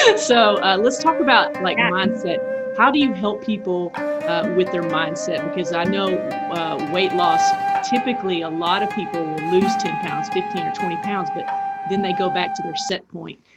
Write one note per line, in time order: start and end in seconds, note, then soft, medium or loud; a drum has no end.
0.00 0.68 G3 medium
0.00 0.32 C4 soft
0.00 0.14 D4 soft
0.00 0.14 D5 medium
0.08 0.63 D#4 medium
0.08 taiko rim soft
0.12 0.35 D#5 medium
0.32 1.54 C4 soft
0.36 0.61 C5 medium
0.57 1.05 D4 medium
0.57 0.87 D5 medium
0.85 1.09 D#5 medium
0.99 1.12 D#4 soft
1.06 3.49 D4 medium
1.06 1.58 D5 medium
1.54 3.01 C4 medium
1.54 3.49 C5 medium
2.04 taiko high medium
3.01 4.66 C4 medium
3.96 4.26 D4 medium
3.96 4.19 D5 medium
3.96 taiko rim medium
4.20 4.50 D#4 medium
4.20 4.48 D#5 medium
4.43 4.88 D4 medium
4.43 taiko high soft
4.47 4.69 D5 medium
4.66 7.26 C4 medium
4.72 4.96 C5 medium
4.82 4.95 D#4 soft
4.89 5.37 D4 medium
4.95 5.20 D5 medium
5.19 5.43 D#5 medium
5.38 5.85 D4 medium
5.42 5.63 D5 medium
5.64 5.88 C5 medium
5.85 6.13 D4 medium
5.85 6.08 D5 medium
5.85 taiko high medium
6.07 8.41 D#4 medium
6.07 6.33 D#5 medium
6.31 6.62 G4 medium
6.31 6.56 G5 medium
6.56 6.85 G#4 medium
6.56 6.83 G#5 medium
6.79 6.86 G4 medium
6.79 8.42 G5 loud
6.87 6.94 G4 medium
6.94 7.04 G4 medium
7.04 7.10 G4 soft
7.10 7.18 G4 medium
7.18 7.23 G4 medium
7.24 7.31 G4 medium
7.31 7.39 G4 soft
7.40 7.47 G4 medium
7.47 7.52 G4 soft
7.52 7.60 G4 medium
7.60 7.68 G4 soft
7.68 7.75 G4 medium
7.75 8.02 G4 medium
7.75 taiko rim medium
7.96 8.72 G#4 medium
8.66 8.96 G4 medium
8.66 8.91 G5 medium
8.90 9.20 G#4 medium
8.90 9.15 G#5 medium
9.14 9.44 G4 medium
9.14 9.37 G5 medium
9.38 9.67 G#4 medium
9.38 9.61 G#5 loud
9.61 9.91 G4 medium
9.61 9.86 G5 loud
9.61 taiko high medium
9.85 10.03 G#4 medium
9.85 10.08 G#5 medium
10.03 10.14 G#4 medium
10.08 10.38 G4 medium
10.08 10.32 G5 medium
10.31 10.63 G#4 medium
10.31 10.56 G#5 medium
10.54 10.85 G4 medium
10.54 10.76 G5 medium
10.77 11.10 G#4 medium
10.77 11.04 G#5 medium
11.02 12.89 G4 medium
11.02 12.89 G5 medium
11.48 taiko rim medium
11.97 taiko high soft